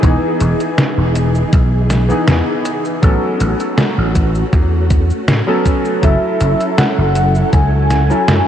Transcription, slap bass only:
0.03 E1
0.41 E1
0.98 E1
1.53 B1
2.11 muted slap bass stroke
2.28 E2
3.03 A1
3.41 A1
3.98 A1
4.53 E2
5.11 muted slap bass stroke
5.28 A2
6.03 F#1
6.41 F#1
6.98 F#1
7.53 C#2
8.11 muted slap bass stroke
8.28 F#2

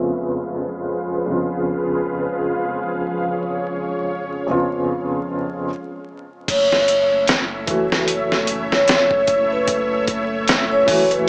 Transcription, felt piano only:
Already playing: F2 C#3 B3 F4
1.26 F2 C#3 B3
1.30 F4
4.47 F2 C#3 B3
4.51 F4
7.67 E3 A3 F#4
10.86 E3 A3
10.91 F#4

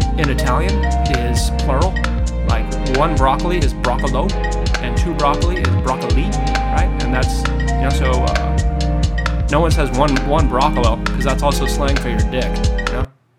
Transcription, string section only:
Already playing: D3 G#3 C4 A#4
0.68 D#3
0.91 A#3
1.18 D4
1.52 C5
2.49 F3
2.61 G#3 D#4
4.48 D4
4.66 B4
6.09 D3
6.67 C4
6.72 A#4
7.90 D#3
8.13 A#3 D4
8.19 C5
9.71 F3
9.96 G#3
10.19 D#4
10.26 G5
11.92 D4
12.34 B4

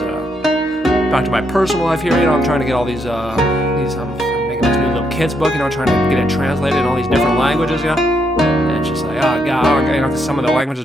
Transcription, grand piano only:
Already playing: B1 B2 A#3 D#4 F#4 A#4 D#5
0.84 C2 C3 C4 D#4 F#4 G#4 D#5
2.10 C#2 C#3 B3 C#4 F4 G#4 C#5
3.35 C#2 C#3 C#4 F#4 G#4
3.45 A#4
4.61 C#2 C#3 B3 C#4 F4 G#4 C#5
5.85 F#1 F#2 G#3 C#4 D#4 F#4 C#5
5.91 A#3
7.10 A#1 A#2 A#3 D4 G#4 C#5 F5
7.20 D5
8.36 D#2 D#3 A#3 C#4 D#4 F#4 C5
8.46 C#5
9.61 D#2 D#3 A#3 C#4 D#4 G4 C#5

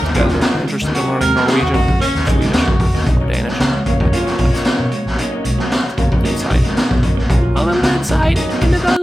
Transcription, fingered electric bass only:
0.02 D#2
0.28 D#2
0.54 D#3
0.82 D2
1.21 D#2
1.61 D#2
1.88 C#2
2.15 D#2
2.27 A#1
2.41 C#2
2.53 D#2
2.67 C#2
2.93 D#2
3.07 B1
3.60 C#2
4.00 D#2
4.27 muted fingered electric bass stroke
4.39 B1
4.79 B2
5.06 A#1
5.45 B1
5.98 muted fingered electric bass stroke
6.12 C#2
6.37 muted fingered electric bass stroke
6.51 B1
6.91 B2
7.17 A#1
7.30 B1
7.81 C#2
8.23 D#2
8.49 muted fingered electric bass stroke
8.62 B1

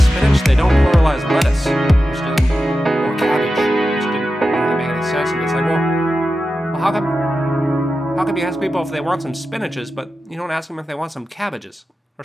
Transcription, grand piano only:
Already playing: B3 D#4 F#4 B4
0.57 B3 D#4 F#4 B4
0.69 C#4 D#4 E4 G#4
1.29 C#4 D#4 E4 G#4
1.65 C#4 D#4 E4 G#4
2.49 C#4 D#4 E4 G#4
2.85 B3 D#4 F#4 G#4
3.21 B3 D#4 F#4 G#4
3.57 B3 D#4 F#4 G#4
4.41 B3 D#4 F#4 G#4
4.53 B3 E4 F#4 G#4

